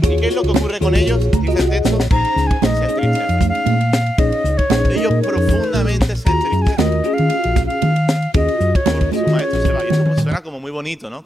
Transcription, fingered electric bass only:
X:1
M:4/4
L:1/16
Q:"Swing 16ths" 1/4=115
K:Ebdor
V:1 name="Fingered electric bass" clef=bass
E,,2 z D,,2 z E,,2 B,,,2 D,,2 C,,2 B,,,2 | [K:Bbm] B,,, z D,, z B,,,2 z B,, z F,,2 z B,,4 | B,,, z D,, z B,,,2 z B,, z F,,2 z B,,,4 | E,, z G,, z E,,2 z E, z B,,,2 z E,4 |
E,, z G,, z E,,2 z E, z B,,,2 z E,4 |]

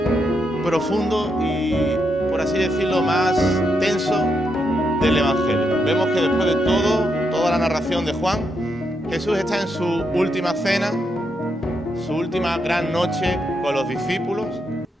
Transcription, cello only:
X:1
M:7/8
L:1/16
Q:1/4=128
K:Ebm
V:1 name="Cello" clef=bass
^D,,2 z2 ^D,2 z D,,4 D,,2 z | E,,2 z2 D,,2 z D,,2 z2 A,,2 z | G,,2 z2 E,2 z E,,4 E,,2 z | ^D,,2 z2 A,,2 z A,,2 z2 D,,2 z |
^D,,2 z2 ^D,2 z D,,4 D,,2 z | E,, z B,,4 E,,4 E, A,,3- | A,, D,2 z2 B,,6- B,, B,,2 | E,, z B,,4 E,,4 E, A,,3- |
A,, D,2 z2 B,,6- B,, B,,2 |]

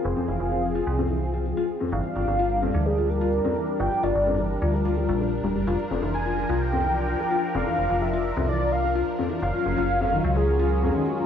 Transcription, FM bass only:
X:1
M:4/4
L:1/16
Q:1/4=128
K:Bbdor
V:1 name="FM bass" clef=bass
F,,, z F,,, F,,,4 C,,6 z3 | G,,, z G,,, G,,,4 =D,,6 z3 | G,,, z G,,, G,,,4 =D,,4 B,,,3 =D,,, G,,, | F,,, z F,,, F,,,4 C,,6 z3 |
F,,, z F,,, F,,,4 C,,6 z3 | _G,,, z G,,, G,,,4 D,,6 z3 |]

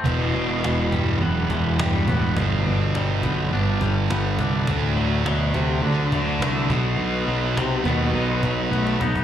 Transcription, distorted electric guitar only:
X:1
M:4/4
L:1/8
Q:1/4=104
K:Em
V:1 name="Distorted electric guitar" clef=bass
[E,,B,,E,]4 [E,,B,,E,]4 | [G,,D,G,]4 [G,,D,G,]4 | [D,A,D]4 [D,A,D]3 [B,,F,B,]- | [B,,F,B,]3 [B,,F,B,]4 z |]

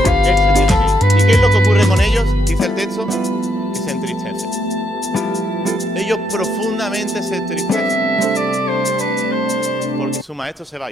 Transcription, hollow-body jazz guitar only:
X:1
M:4/4
L:1/16
Q:"Swing 16ths" 1/4=94
K:Gmix
V:1 name="Hollow-body jazz guitar"
[B,DFGB]3 [B,DFGd] z12 | [G,B,EFA]3 [G,B,EFB]12- [G,B,EFB] | [G,B,EFG]3 [G,B,EFA] z12 | [G,B,CDA]3 [G,A,CDA]12- [G,A,CDA] |]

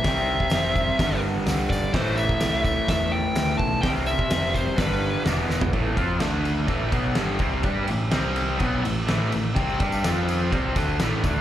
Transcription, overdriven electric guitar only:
X:1
M:4/4
L:1/8
Q:1/4=126
K:Am
V:1 name="Overdriven electric guitar" clef=bass
[C,G,C]4 [G,,D,G,]4 | [A,,E,A,]8 | [C,G,C]4 [G,,D,G,]2 [E,,B,,E,]2 | [A,,E,A,] [F,CF] [D,A,D]2 [A,,E,A,] [B,,^F,B,] [G,,D,G,] [C,G,C] |
[G,DG] [A,,E,] [C,G,C]2 [B,,^F,B,] [A,,E,] [A,,E,A,] [A,,E,] | [C,G,C] [G,DG] [F,CF]2 [C,G,C] [D,A,D] [A,,E,A,] [D,A,D] |]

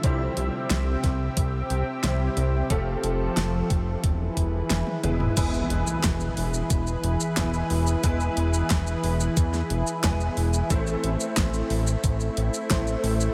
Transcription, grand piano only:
X:1
M:4/4
L:1/8
Q:1/4=90
K:Ephr
V:1 name="Grand piano"
[G,CEGc]6 [G,CEGc]2 | [A,CFGA]4 z3 [^G,B,E^GB] | [^G,B,E^GB]6 [G,B,EGB]2 | [^G,B,E^GB]6 [G,B,EGB]2 |
[A,CEAc]6 [A,CEAc]2 |]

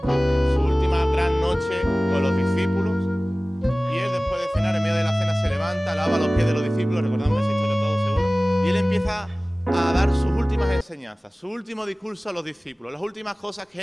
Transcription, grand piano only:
X:1
M:4/4
L:1/8
Q:"Swing" 1/4=67
K:Bdor
V:1 name="Grand piano"
[B,CE=G]4 [^A,CEG]4 | z4 z [A,B,DF]3 | z4 z [B,C^EG]3 |]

